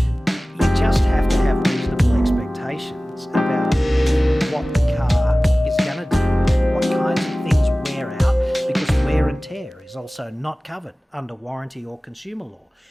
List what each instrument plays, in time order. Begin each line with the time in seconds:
Already playing: grand piano D#3 A#3 C4 D4 G4
0.27 snare, closed hi-hat, sleigh bells
0.59 upright bass F1, grand piano F3 G#3 C4 D#4 G4, shaker, sleigh bells
0.96 kick, closed hi-hat, sleigh bells
1.29 grand piano F3 G#3 C4 D#4 F#4, closed hi-hat, shaker, sleigh bells
1.38 grand piano G4
1.65 snare, closed hi-hat, sleigh bells
1.85 muted upright bass stroke
1.99 upright bass G1, kick, shaker, sleigh bells
3.34 grand piano F3 G#3 C4 D#4 G4
3.68 upright bass C2, grand piano D#3 A#3 C4 D4 G4, vibraphone A#4, kick, closed hi-hat, crash, sleigh bells
4.05 grand piano D#3 A#3 C4 D4 G4, closed hi-hat, shaker, sleigh bells
4.41 snare, closed hi-hat, sleigh bells
4.61 muted upright bass stroke
4.75 upright bass A#1, vibraphone D5, kick, shaker, sleigh bells
5.09 vibraphone D#5, kick, closed hi-hat, sleigh bells
5.44 kick, shaker, sleigh bells
5.65 vibraphone D#5
5.79 snare, closed hi-hat, sleigh bells
6.11 upright bass F1, grand piano F3 G#3 C4 D#4 G4, shaker, sleigh bells
6.48 vibraphone C5, kick, closed hi-hat, sleigh bells
6.80 grand piano F3 G#3 C4 D#4 F#4, closed hi-hat, shaker, sleigh bells
6.90 grand piano G4
7.16 snare, closed hi-hat, sleigh bells
7.50 vibraphone D#5, kick, shaker, sleigh bells
7.85 closed hi-hat, sleigh bells
8.20 vibraphone C5, kick, shaker, sleigh bells
8.55 closed hi-hat, sleigh bells
8.75 snare
8.89 upright bass C2, grand piano D#3 A#3 C4 D4 G4, vibraphone C5, kick, snare, sleigh bells